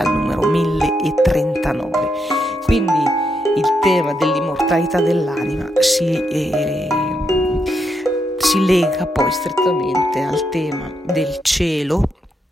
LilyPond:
\new Staff \with { instrumentName = "Music box" } { \time 3/4 \key gis \phrygian \tempo 4 = 79 << { bis''8 bis''8 gis''4. bis''8 | cis'''8. a''16 gis''8. a''16 b''8 cis'''8 | gis''2 r4 | b''2 cis'''4 |
b''8 b''8 a''4. r8 | } \\ { dis'8 gis'8 dis'8 bis'8 dis'8 dis''8 | cis'8 e'8 cis'8 gis'8 cis'8 cis''8 | e'8 gis'8 dis'8 bis'8 dis'8 dis''8 | dis'8 fis'8 dis'8 b'8 dis'8 dis''8 |
cis'8 fis'8 cis'8 a'8 cis'8 cis''8 | } >> }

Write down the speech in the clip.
al numero 1039. Quindi il tema dell'immortalità dell'anima si, eh, si lega poi strettamente al tema del cielo,